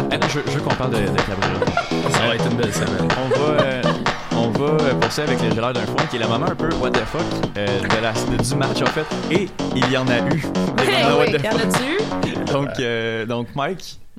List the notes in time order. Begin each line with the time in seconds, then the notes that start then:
0.11 G#1, closed hi-hat
0.23 kick, clap, closed hi-hat
0.35 closed hi-hat
0.47 C#2, closed hi-hat
0.59 G#1, closed hi-hat
0.71 kick, clap, closed hi-hat
0.83 C#2, closed hi-hat
0.95 C#2, closed hi-hat
1.07 C#2, closed hi-hat
1.19 kick, clap, closed hi-hat
1.31 closed hi-hat
1.43 C#2, clap, closed hi-hat
1.55 G#1, closed hi-hat
1.67 kick, closed hi-hat, crash
1.79 closed hi-hat
1.91 E2, open hi-hat
2.03 E2, closed hi-hat
2.15 kick, clap, closed hi-hat
2.27 closed hi-hat
2.39 E2, open hi-hat
2.51 E1, closed hi-hat
2.63 kick, closed hi-hat
2.75 E2, closed hi-hat
2.87 E1, open hi-hat
2.99 E2, closed hi-hat
3.11 kick, clap, closed hi-hat
3.23 closed hi-hat
3.35 B1, open hi-hat
3.47 B1, closed hi-hat
3.59 kick, closed hi-hat
3.71 closed hi-hat
3.83 E2, open hi-hat
3.95 E1, closed hi-hat
4.07 kick, clap, closed hi-hat
4.19 closed hi-hat
4.31 E2, open hi-hat
4.43 E1, closed hi-hat
4.55 kick, closed hi-hat
4.67 E2, closed hi-hat
4.79 E2, open hi-hat
4.91 E2, closed hi-hat
5.03 kick, clap, closed hi-hat
5.15 closed hi-hat
5.27 E2, open hi-hat
5.39 E2, open hi-hat
5.51 kick, closed hi-hat
5.63 closed hi-hat
5.75 B1, open hi-hat
5.87 B1, closed hi-hat
5.99 kick, clap, closed hi-hat
6.11 closed hi-hat
6.23 B1, open hi-hat
6.35 F#1, closed hi-hat
6.47 kick, closed hi-hat
6.59 B1, closed hi-hat
6.71 F#1, open hi-hat
6.83 B1, closed hi-hat
6.95 kick, clap, closed hi-hat
7.07 closed hi-hat
7.19 A1, open hi-hat
7.31 A1, closed hi-hat
7.43 kick, closed hi-hat
7.55 closed hi-hat
7.67 B1, open hi-hat
7.79 F#1, closed hi-hat
7.91 kick, clap, closed hi-hat
8.03 closed hi-hat
8.15 B1, open hi-hat
8.27 F#1, closed hi-hat
8.39 kick, closed hi-hat
8.51 B1, closed hi-hat
8.63 B1, open hi-hat
8.75 B1, closed hi-hat
8.87 kick, clap, closed hi-hat
8.99 closed hi-hat
9.11 B1, open hi-hat
9.23 F#1, open hi-hat
9.35 kick, closed hi-hat
9.47 closed hi-hat
9.59 F#1, open hi-hat
9.71 F#1, closed hi-hat
9.83 kick, clap, closed hi-hat
9.95 closed hi-hat
10.07 F#1, open hi-hat
10.19 F#2, closed hi-hat
10.31 kick, closed hi-hat
10.43 F#1, closed hi-hat
10.55 F#2, open hi-hat
10.67 F#1, closed hi-hat
10.79 kick, clap, closed hi-hat
10.91 closed hi-hat
11.03 E1, open hi-hat
11.15 E1, closed hi-hat
11.27 kick, closed hi-hat
11.39 closed hi-hat
11.51 F#1, open hi-hat
11.63 F#2, closed hi-hat
11.75 kick, clap, closed hi-hat
11.87 closed hi-hat
11.99 F#1, open hi-hat
12.11 F#2, closed hi-hat
12.23 kick, closed hi-hat
12.35 F#1, closed hi-hat
12.47 F#1, open hi-hat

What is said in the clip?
Ah non, je, je veux qu'on parle de, de Cabrera tantôt. Ça va être une belle semaine. On va, euh, on va euh, poursuivre avec le gelard d'un foin, qui est le moment un peu what the fuck euh, de la, de- du match, en fait. Et il y en a eu. des moments what oui, the y en fuck. a-tu? Donc, euh, donc, Mike?